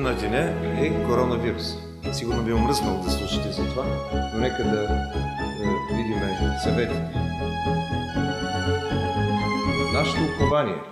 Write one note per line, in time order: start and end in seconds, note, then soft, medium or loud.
0.00 0.44 B1 medium
0.00 0.40 F#3 medium
0.00 0.41 D#4 medium
0.00 0.44 F#4 medium
0.00 0.41 A4 medium
0.00 1.80 B4 medium
0.00 0.18 G#5 medium
0.19 0.45 F#5 medium
0.44 1.84 E2 medium
0.44 1.80 G#3 medium
0.44 1.80 E4 medium
0.44 1.78 G#4 medium
0.44 1.80 G#4 medium
0.44 1.75 E5 medium
2.04 2.12 C#2 medium
2.04 2.13 C#2 medium
2.04 2.13 C#4 medium
2.04 2.13 G#4 medium
2.04 2.13 E5 medium
2.04 2.13 E6 medium
2.30 2.38 C#2 medium
2.30 2.39 C#2 medium
2.30 2.39 C#4 medium
2.30 2.38 G#4 medium
2.30 2.38 F#5 medium
2.30 2.40 F#6 medium
2.55 2.63 C#2 medium
2.55 2.64 C#2 medium
2.55 2.64 C#4 medium
2.55 2.64 G#4 medium
2.55 2.80 G#5 medium
2.55 2.65 G#6 medium
2.80 2.88 C#2 medium
2.80 2.89 C#2 medium
2.80 2.91 C#4 medium
2.80 2.90 G#4 medium
2.80 2.90 F#5 medium
2.80 2.91 F#6 medium
3.05 3.13 C#2 medium
3.05 3.16 C#2 medium
3.05 3.15 C#4 medium
3.05 3.15 G#4 medium
3.05 3.32 E5 medium
3.05 3.32 E6 medium
3.31 3.39 C#2 medium
3.31 3.41 C#2 medium
3.31 3.40 C#4 medium
3.31 3.40 G#4 medium
3.31 3.58 D#5 medium
3.31 3.41 D#6 medium
3.57 3.65 C#2 medium
3.57 3.67 C#2 medium
3.57 3.66 C#4 medium
3.57 3.66 A4 medium
3.57 3.83 C#5 medium
3.57 3.83 C#6 loud
3.84 3.92 C#2 medium
3.84 3.93 C#2 medium
3.84 3.94 C#4 medium
3.84 3.94 A4 medium
3.84 4.11 C#5 medium
3.84 4.11 C#6 medium
4.10 4.20 C#2 medium
4.10 4.21 C#2 medium
4.10 4.20 C#4 medium
4.10 4.20 A4 medium
4.10 5.11 F#5 medium
4.10 5.13 F#6 medium
4.38 4.46 C#2 medium
4.38 4.47 C#2 medium
4.38 4.46 C#4 medium
4.38 4.46 A4 medium
4.63 4.71 C#2 medium
4.63 4.72 C#2 medium
4.63 4.72 C#4 medium
4.63 4.71 A4 medium
4.88 4.96 C#2 medium
4.88 4.97 C#2 medium
4.88 4.96 C#4 medium
4.88 4.97 A4 medium
5.13 5.22 C#2 medium
5.13 5.23 C#2 medium
5.13 5.21 E4 medium
5.13 5.21 G#4 medium
5.13 5.38 G#5 medium
5.13 5.21 G#6 loud
5.38 5.47 C#2 medium
5.38 5.48 C#2 medium
5.38 5.46 E4 medium
5.38 5.46 G#4 medium
5.38 5.46 A5 medium
5.38 5.63 A6 medium
5.63 5.72 C#2 medium
5.63 5.73 C#2 medium
5.63 5.73 E4 medium
5.63 5.72 G#4 medium
5.63 5.88 B5 medium
5.63 5.71 B6 medium
5.89 5.97 C#2 medium
5.89 5.97 E4 medium
5.89 5.97 G#4 medium
5.89 6.14 A5 medium
5.89 5.98 A6 medium
6.14 6.22 C#2 medium
6.14 6.22 E4 medium
6.14 6.22 G#4 medium
6.14 6.38 G#5 medium
6.14 6.39 G#6 loud
6.38 6.47 C#2 medium
6.38 6.47 E4 medium
6.38 6.47 G#4 medium
6.38 6.64 F#5 medium
6.38 6.64 F#6 medium
6.62 6.73 E1 medium
6.62 6.73 E2 medium
6.62 6.72 C#4 medium
6.62 6.72 G#4 medium
6.62 6.89 E5 medium
6.62 6.87 E6 medium
6.89 6.98 E1 medium
6.89 6.98 E2 medium
6.89 6.97 C#4 medium
6.89 6.97 G#4 medium
6.89 6.99 E5 medium
6.89 6.97 E6 medium
7.14 7.23 E1 medium
7.14 7.23 E2 medium
7.14 7.22 C#4 medium
7.14 7.22 G#4 medium
7.14 8.13 G#5 loud
7.14 8.13 G#6 medium
7.39 7.48 E1 medium
7.39 7.48 E2 medium
7.39 7.47 C#4 medium
7.39 7.48 G#4 medium
7.65 7.73 E1 medium
7.65 7.73 E2 medium
7.65 7.73 C#4 medium
7.65 7.73 G#4 medium
7.90 7.99 E1 medium
7.90 7.99 E2 medium
7.90 7.98 C#4 medium
7.90 7.99 G#4 medium
8.14 8.21 F#1 medium
8.14 8.20 F#2 medium
8.14 8.21 C#4 medium
8.14 9.12 A4 medium
8.14 8.88 F#5 medium
8.14 8.90 F#6 loud
8.28 8.33 F#2 medium
8.28 8.33 C#4 medium
8.41 8.46 F#1 medium
8.41 8.46 F#2 medium
8.41 8.46 C#4 medium
8.53 8.59 F#2 loud
8.53 8.58 C#4 medium
8.66 8.71 F#1 medium
8.66 8.71 F#2 medium
8.66 8.71 C#4 medium
8.90 8.96 F#1 loud
8.90 8.96 F#2 medium
8.90 8.96 C#4 medium
8.90 9.40 G#5 medium
8.90 9.41 G#6 loud
9.03 9.08 F#2 medium
9.03 9.08 C#4 medium
9.16 9.22 G#1 medium
9.16 9.21 G#2 medium
9.16 9.21 C4 medium
9.16 10.53 G#4 medium
9.27 9.33 G#2 medium
9.27 9.33 C4 medium
9.39 9.46 G#1 medium
9.39 9.46 G#2 medium
9.39 9.45 C4 medium
9.39 9.65 C6 loud
9.39 9.65 C7 loud
9.52 9.57 G#2 medium
9.52 9.58 C4 medium
9.65 9.71 E1 medium
9.65 9.70 E2 medium
9.65 9.70 C#4 loud
9.65 10.15 C#6 loud
9.65 10.15 C#7 loud
9.78 9.83 E2 medium
9.78 9.83 C#4 medium
9.90 9.96 E1 medium
9.90 9.96 E2 medium
9.90 9.96 C#4 medium
10.02 10.08 E2 medium
10.02 10.07 C#4 loud
10.15 10.21 E1 medium
10.15 10.20 E2 medium
10.15 10.21 C#4 medium
10.15 10.24 A5 medium
10.15 10.40 A6 loud
10.39 10.46 E1 loud
10.39 10.46 E2 medium
10.39 10.45 C#4 medium
10.39 10.53 B5 medium
10.39 10.48 B6 loud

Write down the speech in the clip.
на деня е коронавирус. Сигурно ви е омръзнал да слушате за това, но нека да е, видиме съветите. Нашето упование,